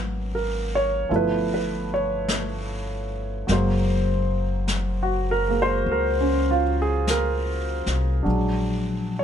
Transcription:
Already playing: upright bass G#1, grand piano F#3 A#3 B3 C#4
0.35 grand piano A#4
0.75 grand piano C#5
1.09 upright bass G1, grand piano F3 A3 B3 E4, brush sweep
1.16 grand piano B4
1.54 grand piano B4
1.94 grand piano C#5
2.28 brush sweep, snare, hi-hat pedal
3.47 upright bass F#1, grand piano F#3 G#3 A#3, brush sweep, snare
3.52 grand piano C5
4.68 brush sweep, snare, hi-hat pedal
5.03 grand piano F#4
5.31 grand piano A#4
5.48 grand piano G#3 A#3
5.62 grand piano C5
5.86 upright bass C#2, brush sweep
5.92 grand piano A#4
6.20 grand piano C#4
6.51 grand piano F4
6.82 grand piano G#4
7.07 grand piano A#4, brush sweep, snare, hi-hat pedal
7.86 upright bass C2, snare
8.23 upright bass A#1, grand piano F#3 G#3 D4, brush sweep
9.19 grand piano C#5

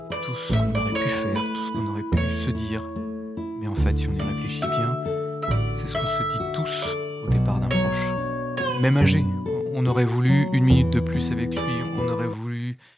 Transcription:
Already playing: nylon-string guitar E3, mandolin E5
0.10 nylon-string guitar B4, mandolin D5
0.50 double bass A1, nylon-string guitar A3, mandolin E5
0.75 mandolin D5
0.92 nylon-string guitar E4, mandolin C#5
1.33 nylon-string guitar A3, mandolin B4
1.74 nylon-string guitar E4
2.12 double bass E2, nylon-string guitar A3
2.17 mandolin C#5
2.55 nylon-string guitar E4
2.96 nylon-string guitar A3
3.37 nylon-string guitar E4
3.78 double bass D2, nylon-string guitar D3
4.19 nylon-string guitar A3, mandolin D5
4.62 nylon-string guitar F#4, mandolin E5
5.06 nylon-string guitar A4
5.42 mandolin E5
5.48 double bass A1, nylon-string guitar F#4, mandolin D5
5.95 nylon-string guitar A4, mandolin E5
6.40 nylon-string guitar F#4
6.82 nylon-string guitar A4, mandolin D5
7.28 double bass B1, nylon-string guitar B2
7.71 nylon-string guitar F#3, mandolin C#5
8.17 nylon-string guitar D4
8.57 nylon-string guitar F#4, mandolin B4
9.01 double bass F#2, nylon-string guitar D4
9.46 nylon-string guitar A4
9.87 nylon-string guitar F#4
10.28 nylon-string guitar F#3
10.70 double bass E2, nylon-string guitar E3
11.14 nylon-string guitar B3
11.57 nylon-string guitar G#4, mandolin D5
11.98 nylon-string guitar B4

